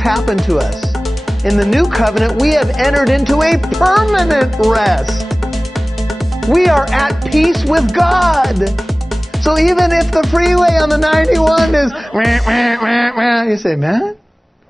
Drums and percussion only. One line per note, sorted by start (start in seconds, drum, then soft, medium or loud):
0.05 closed hi-hat medium
0.16 closed hi-hat medium
0.16 open hi-hat loud
0.28 cross-stick medium
0.28 closed hi-hat medium
0.38 kick loud
0.38 snare loud
0.38 closed hi-hat medium
0.50 snare soft
0.50 closed hi-hat medium
0.61 cross-stick medium
0.61 snare medium
0.61 closed hi-hat medium
0.61 open hi-hat loud
0.72 closed hi-hat medium
0.83 kick loud
0.83 closed hi-hat medium
0.95 cross-stick medium
0.95 closed hi-hat medium
1.05 snare soft
1.05 closed hi-hat medium
1.05 open hi-hat loud
1.17 snare soft
1.17 closed hi-hat medium
1.28 kick loud
1.28 cross-stick medium
1.28 snare loud
1.28 closed hi-hat medium
1.40 closed hi-hat medium
1.50 closed hi-hat medium
1.50 open hi-hat loud
1.62 cross-stick medium
1.62 snare soft
1.62 closed hi-hat medium
1.72 kick loud
1.72 closed hi-hat medium
1.84 closed hi-hat medium
1.95 cross-stick medium
1.95 snare soft
1.95 closed hi-hat medium
1.95 open hi-hat loud
2.07 closed hi-hat medium
2.07 closed hi-hat soft
2.17 kick loud
2.17 snare loud
2.17 closed hi-hat medium
2.29 cross-stick medium
2.29 closed hi-hat medium
2.40 closed hi-hat medium
2.40 open hi-hat loud
2.52 closed hi-hat medium
2.52 closed hi-hat soft
2.62 kick loud
2.62 cross-stick medium
2.62 closed hi-hat medium
2.62 open hi-hat medium
2.74 closed hi-hat soft
2.74 closed hi-hat medium
2.84 closed hi-hat medium
2.84 open hi-hat loud
2.96 cross-stick medium
2.96 closed hi-hat medium
3.07 kick loud
3.07 snare loud
3.07 closed hi-hat medium
3.19 closed hi-hat medium
3.29 cross-stick medium
3.29 closed hi-hat medium
3.29 open hi-hat medium
3.41 snare soft
3.41 closed hi-hat medium
3.52 kick loud
3.52 closed hi-hat medium
3.63 cross-stick medium
3.63 closed hi-hat medium
3.74 closed hi-hat medium
3.74 open hi-hat loud
3.86 closed hi-hat medium
3.96 kick loud
3.96 cross-stick medium
3.96 snare loud
3.96 closed hi-hat medium
4.08 snare soft
4.08 closed hi-hat medium
4.19 snare medium
4.19 closed hi-hat medium
4.19 open hi-hat loud
4.31 cross-stick medium
4.31 closed hi-hat medium
4.41 kick loud
4.41 cross-stick medium
4.41 closed hi-hat medium
4.53 closed hi-hat medium
4.63 snare soft
4.63 closed hi-hat medium
4.63 open hi-hat loud
4.75 cross-stick medium
4.75 snare soft
4.75 closed hi-hat medium
4.86 kick loud
4.86 snare loud
4.86 closed hi-hat medium
4.98 closed hi-hat medium
5.08 cross-stick medium
5.08 closed hi-hat medium
5.08 open hi-hat medium
5.20 snare soft
5.20 closed hi-hat medium
5.31 kick loud
5.31 closed hi-hat medium
5.43 cross-stick medium
5.43 closed hi-hat medium
5.53 snare soft
5.53 closed hi-hat medium
5.53 open hi-hat loud
5.65 closed hi-hat medium
5.65 closed hi-hat soft
5.76 kick loud
5.76 cross-stick medium
5.76 snare loud
5.76 closed hi-hat medium
5.87 closed hi-hat medium
5.98 closed hi-hat medium
5.98 open hi-hat loud
6.10 cross-stick medium
6.10 closed hi-hat medium
6.10 closed hi-hat soft
6.20 kick loud
6.20 closed hi-hat medium
6.20 open hi-hat medium
6.32 closed hi-hat medium
6.32 closed hi-hat soft
6.43 cross-stick medium
6.43 closed hi-hat medium
6.43 open hi-hat loud
6.55 closed hi-hat medium
6.65 kick loud
6.65 snare loud
6.65 closed hi-hat medium
6.77 cross-stick medium
6.77 closed hi-hat medium
6.88 closed hi-hat medium
6.88 open hi-hat medium
6.99 snare soft
6.99 closed hi-hat medium
7.10 kick loud
7.10 cross-stick medium
7.10 closed hi-hat medium
7.22 closed hi-hat medium
7.32 closed hi-hat medium
7.32 open hi-hat loud
7.44 cross-stick medium
7.44 closed hi-hat medium
7.55 kick loud
7.55 snare loud
7.55 closed hi-hat medium
7.67 snare soft
7.67 closed hi-hat medium
7.77 cross-stick medium
7.77 snare medium
7.77 closed hi-hat medium
7.77 open hi-hat medium
7.89 closed hi-hat medium
7.99 kick loud
7.99 closed hi-hat medium
8.11 cross-stick medium
8.11 closed hi-hat medium
8.22 snare soft
8.22 closed hi-hat medium
8.22 open hi-hat loud
8.34 snare soft
8.34 closed hi-hat medium
8.44 kick loud
8.44 cross-stick medium
8.44 snare loud
8.44 closed hi-hat medium
8.56 closed hi-hat medium
8.67 closed hi-hat medium
8.67 open hi-hat medium
8.79 cross-stick medium
8.79 snare soft
8.79 closed hi-hat medium
8.89 kick loud
8.89 closed hi-hat medium
9.01 closed hi-hat medium
9.11 cross-stick medium
9.11 snare soft
9.11 closed hi-hat medium
9.11 open hi-hat loud
9.23 closed hi-hat medium
9.23 closed hi-hat soft
9.34 kick loud
9.34 snare loud
9.34 closed hi-hat medium
9.46 cross-stick medium
9.46 closed hi-hat medium
9.56 closed hi-hat medium
9.56 open hi-hat medium
9.68 closed hi-hat medium
9.68 closed hi-hat soft
9.79 kick loud
9.79 cross-stick medium
9.79 closed hi-hat medium
9.79 open hi-hat medium
9.90 closed hi-hat medium
9.90 closed hi-hat soft
10.01 closed hi-hat medium
10.01 open hi-hat loud
10.13 cross-stick medium
10.13 closed hi-hat medium
10.23 kick loud
10.23 snare loud
10.23 closed hi-hat medium
10.35 closed hi-hat medium
10.46 cross-stick medium
10.46 closed hi-hat medium
10.46 open hi-hat medium
10.58 snare soft
10.58 closed hi-hat medium
10.68 kick loud
10.68 closed hi-hat medium
10.80 cross-stick medium
10.80 closed hi-hat medium
10.90 closed hi-hat medium
10.90 open hi-hat loud
11.02 closed hi-hat medium
11.13 kick loud
11.13 cross-stick medium
11.13 snare loud
11.13 closed hi-hat medium
11.25 snare soft
11.25 closed hi-hat medium
11.35 snare medium
11.35 closed hi-hat medium
11.35 open hi-hat medium
11.47 cross-stick medium
11.47 closed hi-hat medium
11.58 kick loud
11.58 snare medium
12.25 kick loud
12.25 crash medium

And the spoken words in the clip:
happened to us? In the new covenant, we have entered into a permanent rest. We are at peace with God. So even if the freeway on the 91 is, wah, wah, wah, you say, man,